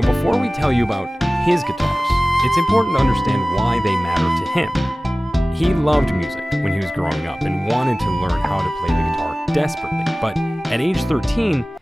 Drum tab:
HH |xxxxxxxxxx|xxxxxxxxxx|xxxxxxxxxx|xxxxxxxxxx|
SD |----o-o---|----o-o---|----o-o--o|--o-o-oo--|
BD |o------o--|o-------oo|o-------o-|o-------o-|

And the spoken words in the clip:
before we tell you about his guitars, it's important to understand why they matter to him. He loved music when he was growing up and wanted to learn how to play the guitar desperately, but at age 13,